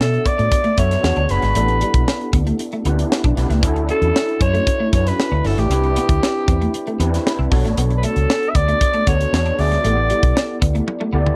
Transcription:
Already playing: tine electric piano B3 D4 F#4 A4 C#5 E5, alto saxophone A4
0.00 fingered electric bass B2, snare
0.14 closed hi-hat
0.25 clean electric guitar B3, alto saxophone D5, kick, closed hi-hat
0.38 fingered electric bass A2, clean electric guitar A3, closed hi-hat
0.51 muted clean electric guitar stroke, kick, closed hi-hat
0.64 clean electric guitar A3, closed hi-hat
0.77 fingered electric bass F#2, tine electric piano B3 D4 F#4 A4 E5, clean electric guitar B3, alto saxophone C#5, kick, closed hi-hat
0.91 snare, closed hi-hat
1.03 fingered electric bass E2, tine electric piano B3 D4 F#4 G#4 C#5, snare
1.16 fingered electric bass D2, clean electric guitar D4, closed hi-hat
1.29 fingered electric bass F#1, tine electric piano B3 D4 F#4 G#4 C#5, alto saxophone B4, muted clean electric guitar stroke, snare, closed hi-hat
1.42 fingered electric bass G#1, clean electric guitar G#3, snare, closed hi-hat
1.55 fingered electric bass A1, clean electric guitar A3, tine electric piano B3 D4 E4 G4 A4, closed hi-hat
1.68 muted clean electric guitar stroke, closed hi-hat
1.81 clean electric guitar G3, closed hi-hat
1.94 fingered electric bass B1, kick, closed hi-hat
2.08 muted clean electric guitar stroke, snare
2.21 closed hi-hat
2.33 fingered electric bass D2, clean electric guitar B3, kick, closed hi-hat
2.47 clean electric guitar A3, closed hi-hat
2.59 muted clean electric guitar stroke, closed hi-hat
2.72 clean electric guitar A3, closed hi-hat
2.85 fingered electric bass D2, tine electric piano B3 C#4 E4 G4 B4, clean electric guitar B3, closed hi-hat
2.92 tine electric piano D4
2.99 closed hi-hat
3.12 snare
3.24 fingered electric bass B1, clean electric guitar D4, kick, closed hi-hat
3.36 fingered electric bass B1, tine electric piano B3 D4 E4 G4 B4, muted clean electric guitar stroke, snare, closed hi-hat
3.50 fingered electric bass C#2, clean electric guitar A3, snare, closed hi-hat
3.63 fingered electric bass D2, tine electric piano C#4 D4 E4 F#4 A4, clean electric guitar D4, kick, closed hi-hat
3.76 muted clean electric guitar stroke, closed hi-hat
3.89 clean electric guitar B3, alto saxophone A4, closed hi-hat
4.02 fingered electric bass E2, closed hi-hat
4.15 muted clean electric guitar stroke, snare
4.29 closed hi-hat
4.41 fingered electric bass F#2, clean electric guitar C#4, alto saxophone C#5, kick, closed hi-hat
4.54 clean electric guitar A3, closed hi-hat
4.67 muted clean electric guitar stroke, kick, closed hi-hat
4.80 clean electric guitar A3
4.92 fingered electric bass F#2, clean electric guitar B3, tine electric piano C#4 D4 E4 F#4 B4, alto saxophone C#5, kick, closed hi-hat
5.07 alto saxophone B4, snare, closed hi-hat
5.20 snare
5.32 fingered electric bass D2, clean electric guitar C#4
5.44 fingered electric bass G1, tine electric piano C#4 D4 E4 F#4 A4, alto saxophone A4, muted clean electric guitar stroke, snare, open hi-hat
5.57 fingered electric bass A1, clean electric guitar A3, alto saxophone G4, snare, closed hi-hat
5.70 fingered electric bass C2, tine electric piano C4 D4 E4 G4 B4, clean electric guitar C4, closed hi-hat
5.83 muted clean electric guitar stroke, closed hi-hat
5.96 clean electric guitar B3, closed hi-hat
6.09 fingered electric bass D2, kick, closed hi-hat
6.23 muted clean electric guitar stroke, snare
6.48 fingered electric bass E2, clean electric guitar C4, kick, closed hi-hat
6.61 clean electric guitar A3, closed hi-hat
6.74 muted clean electric guitar stroke, closed hi-hat
6.87 clean electric guitar A3, closed hi-hat
6.99 fingered electric bass E2, clean electric guitar B3, tine electric piano C4 D4 E4 G4 B4, closed hi-hat
7.14 snare, closed hi-hat
7.26 tine electric piano B5, snare
7.39 fingered electric bass C2, clean electric guitar C4
7.51 fingered electric bass B1, tine electric piano B3 D4 F#4 A4 C#5, muted clean electric guitar stroke, kick, open hi-hat
7.64 fingered electric bass A1, clean electric guitar A3, snare, closed hi-hat
7.77 fingered electric bass B1, clean electric guitar B3, closed hi-hat
7.90 muted clean electric guitar stroke, closed hi-hat
7.98 alto saxophone B4
8.03 clean electric guitar A3, alto saxophone A4, closed hi-hat
8.16 fingered electric bass C#2, closed hi-hat
8.29 muted clean electric guitar stroke, snare
8.43 closed hi-hat
8.50 alto saxophone E5
8.55 fingered electric bass D2, clean electric guitar B3, alto saxophone D5, kick, closed hi-hat
8.68 clean electric guitar A3, closed hi-hat
8.81 muted clean electric guitar stroke, kick, closed hi-hat
8.94 clean electric guitar A3, closed hi-hat
9.07 fingered electric bass D2, tine electric piano B3 D4 F#4 A4 C#5, clean electric guitar B3, alto saxophone C#5, kick, closed hi-hat
9.21 closed hi-hat
9.33 fingered electric bass E2, tine electric piano B3 D4 F#4 G#4 C#5, snare
9.46 clean electric guitar D4, closed hi-hat
9.58 fingered electric bass D2, tine electric piano B3 D4 F#4 G#4 E5, alto saxophone D5, muted clean electric guitar stroke, snare, open hi-hat
9.71 clean electric guitar G#3, snare, closed hi-hat
9.84 fingered electric bass A1, clean electric guitar A3, tine electric piano B3 E4 G4 A4 D5, closed hi-hat
9.97 muted clean electric guitar stroke
10.10 clean electric guitar G3, closed hi-hat
10.23 fingered electric bass B1, kick, closed hi-hat
10.36 muted clean electric guitar stroke, snare
10.61 fingered electric bass D2, clean electric guitar B3, kick, closed hi-hat
10.75 clean electric guitar A3, closed hi-hat
10.87 muted clean electric guitar stroke, high tom
11.00 clean electric guitar A3, high tom
11.13 fingered electric bass D2, clean electric guitar B3, tine electric piano B3 E4 G4 A4 D5
11.26 mid tom

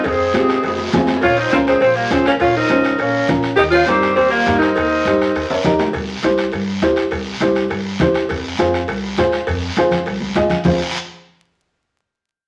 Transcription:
0.04 upright bass F2, saxophone section G#3 C4, clarinet G#4, bombo low, bombo rim, cowbell, high conga, long guiro
0.34 upright bass G#2, upright piano C4 F4 G4, saxophone section C4, clarinet G#4, bombo rim, cowbell, high conga, short guiro
0.38 saxophone section G#3
0.49 bombo rim, high timbale, short guiro
0.63 upright bass F2, bombo rim, cowbell, high conga, long guiro
0.68 low timbale
0.78 low timbale
0.88 cowbell, low timbale
0.93 upright bass F2, upright piano C4 F4 G#4, bombo low, bombo rim, high conga, low conga, low timbale, short guiro
1.07 bombo rim, low timbale, short guiro
1.16 low timbale
1.21 upright bass A#1, saxophone section C#4 F4, clarinet C#5, bombo low, bombo rim, cowbell, high conga, long guiro
1.37 saxophone section C4 D#4, clarinet C5
1.51 upright bass C#2, saxophone section F3 C4, upright piano C#4 F4 A#4, clarinet F4, bombo rim, cowbell, high conga, short guiro
1.67 saxophone section G#3 C4, clarinet G#4, bombo rim, short guiro
1.80 upright bass A#1, saxophone section F3 C4, clarinet F4, bombo rim, cowbell, high conga, long guiro
1.96 saxophone section G3 A#3, clarinet F4
2.10 upright bass C#2, saxophone section F3 C4, upright piano C#4 F4 G#4, clarinet F4, bombo low, bombo rim, cowbell, high conga, short guiro
2.26 saxophone section A#3 C#4, clarinet A#4, bombo rim, short guiro
2.40 upright bass A#1, saxophone section C#4 F4, clarinet C#5, bombo low, bombo rim, cowbell, high conga, long guiro
2.56 saxophone section C4 D#4, clarinet A#4
2.69 upright bass C#2, upright piano C#4 F4 C5, bombo rim, cowbell, high conga, short guiro
2.84 bombo rim, short guiro
2.98 upright bass A#1, saxophone section A#3 C#4, clarinet A#4, bombo rim, cowbell, high conga, long guiro
3.28 upright bass A#1, upright piano C#4 F4 A#4, bombo low, bombo rim, cowbell, high conga, low conga, short guiro
3.43 bombo rim, short guiro
3.56 upright bass D#2, saxophone section D#4 G4, clarinet D#5, bombo low, bombo rim, cowbell, high conga, long guiro
3.71 saxophone section C#4 F4, clarinet C5
3.87 upright bass G2, saxophone section G3 C4, upright piano D#4 G4 A#4, clarinet G4, bombo rim, cowbell, high conga, short guiro
4.02 bombo rim, short guiro
4.16 upright bass D#2, saxophone section G3 C4, clarinet G4, bombo rim, cowbell, high conga, long guiro
4.30 saxophone section G3 A#3, clarinet F4
4.46 upright bass G2, upright piano D#4 G4 A#4, bombo low, bombo rim, cowbell, high conga, low timbale, short guiro
4.59 saxophone section C4 D#4, clarinet A#4, bombo rim, short guiro
4.76 upright bass D#2, bombo low, bombo rim, cowbell, high conga, long guiro
5.05 upright bass G2, upright piano D#4 G4 C5, bombo rim, cowbell, high conga, short guiro
5.21 bombo rim, short guiro
5.35 upright bass D#2, bombo rim, cowbell, high conga, long guiro
5.50 upright bass F2, upright piano C#5, high timbale
5.64 upright bass D#2, upright piano D#4 G4 A#4 D#5, bombo low, bombo rim, cowbell, high conga, low conga, short guiro
5.79 upright bass C#2, upright piano G5, bombo rim, low timbale, short guiro
5.93 upright bass C2, bombo low, bombo rim, cowbell, high conga, long guiro
6.22 upright bass C2, upright piano E4 G4 C5, bombo rim, cowbell, high conga, short guiro
6.38 bombo rim, short guiro
6.52 upright bass G2, bombo rim, cowbell, high conga, long guiro
6.82 upright bass E2, upright piano E4 G4 C5, bombo low, bombo rim, cowbell, high conga, low timbale, short guiro
6.96 bombo rim, short guiro
7.11 upright bass C2, bombo low, bombo rim, cowbell, high conga, long guiro
7.41 upright bass C2, upright piano E4 G4 C5, bombo rim, cowbell, high conga, short guiro
7.55 bombo rim, short guiro
7.70 upright bass G2, bombo rim, cowbell, high conga, long guiro
8.00 upright bass E2, upright piano E4 G4 C5, bombo low, bombo rim, cowbell, high conga, low conga, low timbale, short guiro
8.14 bombo rim, short guiro
8.29 upright bass F2, bombo low, bombo rim, cowbell, high conga, long guiro
8.59 upright bass F2, upright piano F4 G#4 C5, bombo rim, cowbell, high conga, short guiro
8.74 bombo rim, short guiro
8.88 upright bass C2, bombo rim, cowbell, high conga, long guiro
9.18 upright bass G#2, upright piano F4 G#4 C5, bombo low, bombo rim, cowbell, high conga, low timbale, short guiro
9.32 bombo rim, short guiro
9.47 upright bass F2, bombo low, bombo rim, cowbell, high conga, long guiro
9.76 upright bass F2, upright piano F4 G#4 C5, bombo rim, cowbell, high conga, short guiro
9.91 bombo rim, low conga, short guiro
10.06 upright bass C2, bombo rim, cowbell, high conga, long guiro
10.20 high conga
10.35 upright bass G#2, upright piano F4 G#4 D#5, bombo low, bombo rim, cowbell, high conga, low timbale, short guiro
10.50 bombo rim, low conga, short guiro
10.64 upright bass F1, upright piano F4 G#4 C5, bombo low, low conga, low timbale, long guiro

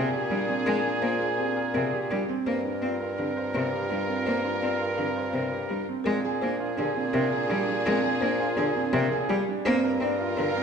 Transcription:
Already playing: bassoon A#2, string section D4 G#4, grand piano G#4, oboe G#4, marimba A#4
0.13 grand piano G4
0.31 cello G3, grand piano D4, marimba G4
0.48 grand piano C4
0.66 cello G#3, grand piano G#4, marimba A#4
0.84 grand piano D4
1.02 cello A#3, grand piano F4, marimba C5
1.20 grand piano G#4
1.38 grand piano C4, marimba G4
1.56 grand piano A#4
1.74 cello C3, grand piano G#4, marimba A#4
1.93 grand piano G4
2.11 cello G3, grand piano D4, marimba G4
2.29 grand piano C4
2.46 bassoon G2, cello A#3, string section F4 A#4, oboe A#4, grand piano A#4, marimba C5
2.65 grand piano D4
2.82 cello C4, grand piano F4, marimba D5
3.01 grand piano A#4
3.18 cello D3, grand piano C4, marimba G4
3.37 grand piano C5
3.54 cello C3, grand piano A#4, marimba C5
3.72 grand piano G4
3.90 cello G3, grand piano D4, marimba G4
4.08 grand piano C4
4.26 cello A#3, grand piano A#4, marimba C5
4.44 grand piano D4
4.62 cello C4, grand piano F4, marimba D5
4.80 grand piano A#4
4.98 cello D3, grand piano C4, marimba G4
5.16 grand piano C5
5.33 cello C3, grand piano A#4, marimba C5
5.52 grand piano G4
5.69 cello G3, grand piano D4, marimba G4
5.89 grand piano C4
6.04 bassoon A#2, cello G#3, grand piano C4, string section D4 G#4, oboe G#4, marimba A#4
6.25 grand piano G#4
6.41 cello A#3, grand piano D4, marimba C5
6.60 grand piano F4
6.78 cello D3, marimba G4, grand piano G#4
6.96 grand piano C4
7.13 cello C3, marimba A#4, grand piano A#4
7.32 grand piano G#4
7.48 cello G3, marimba G4, grand piano G4
7.68 grand piano D4
7.86 cello G#3, grand piano C4, marimba A#4
8.04 grand piano G#4
8.21 cello A#3, grand piano D4, marimba C5
8.40 grand piano F4
8.57 cello D3, marimba G4, grand piano G#4
8.76 grand piano C4
8.93 cello C3, grand piano A#4, marimba A#4
9.12 grand piano G#4
9.30 cello G3, marimba G4, grand piano G4
9.48 grand piano D4
9.65 bassoon G2, cello A#3, grand piano C4, string section F4 A#4, oboe A#4, marimba C5
9.84 grand piano A#4
10.00 cello C4, grand piano D4, marimba D5
10.20 grand piano F4
10.37 cello D3, marimba G4, grand piano A#4
10.57 grand piano C4

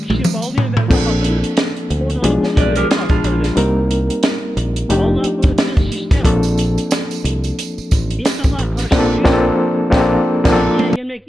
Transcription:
Already playing: reed electric piano D#3 G3 A3
0.10 fingered electric bass A#1, high tom
0.24 mid tom, tambourine
0.42 tambourine
0.58 floor tom
0.77 floor tom
0.88 fingered electric bass A#1, reed electric piano F3 A#3 C4 D4 A4, kick, crash
1.24 closed hi-hat
1.44 closed hi-hat
1.57 snare, closed hi-hat
1.77 closed hi-hat
1.90 fingered electric bass D2, closed hi-hat
2.10 closed hi-hat
2.22 fingered electric bass B1, reed electric piano F3 G#3 B3 D4 G#4, closed hi-hat
2.43 muted fingered electric bass stroke, snare
2.57 fingered electric bass B1, clean electric guitar B4 D5, kick, closed hi-hat
2.76 clean electric guitar G4 A#4, closed hi-hat
2.90 clean electric guitar F4 G#4, snare, closed hi-hat
3.09 fingered electric bass A#1, clean electric guitar D4 F4, kick, closed hi-hat
3.24 fingered electric bass A#1, closed hi-hat
3.44 snare, closed hi-hat
3.55 fingered electric bass C2, reed electric piano G3 A#3 C4 D#4 A#4, closed hi-hat
3.91 closed hi-hat
4.10 closed hi-hat
4.23 snare, closed hi-hat
4.57 fingered electric bass A#1, closed hi-hat
4.76 closed hi-hat
4.89 fingered electric bass F1, reed electric piano F3 A3 D4 D#4 G4, closed hi-hat
5.23 muted fingered electric bass stroke, closed hi-hat
5.42 fingered electric bass G1, kick, closed hi-hat
5.56 muted fingered electric bass stroke, snare, closed hi-hat
5.77 fingered electric bass G1, kick, closed hi-hat
5.92 closed hi-hat
6.11 fingered electric bass A1, kick, snare, closed hi-hat
6.23 fingered electric bass A#1, reed electric piano F3 A#3 C4 D4 A4, kick, closed hi-hat
6.43 closed hi-hat, tambourine
6.58 closed hi-hat, tambourine
6.78 closed hi-hat, tambourine
6.91 snare, closed hi-hat, tambourine
7.11 closed hi-hat, tambourine
7.24 fingered electric bass C2, closed hi-hat
7.44 closed hi-hat, tambourine
7.59 closed hi-hat, tambourine
7.78 muted fingered electric bass stroke, tambourine
7.91 fingered electric bass A1, kick, closed hi-hat, tambourine
8.11 closed hi-hat
8.25 snare, closed hi-hat, tambourine
8.44 fingered electric bass A1, kick, tambourine
8.58 fingered electric bass A1, closed hi-hat
8.77 snare, closed hi-hat, tambourine
8.91 fingered electric bass A#1, reed electric piano F3 A#3 C4 D4, kick, snare, crash
8.99 reed electric piano A4
9.24 fingered electric bass A#1, reed electric piano F3 A#3 C4 D4, kick, snare
9.32 reed electric piano A4
9.90 fingered electric bass A#1, reed electric piano F3 A#3 C4 D4, kick, snare
9.99 reed electric piano A4
10.44 fingered electric bass A#1, reed electric piano F3 A#3 C4 D4, kick, snare, crash
10.53 reed electric piano A4
10.79 high tom

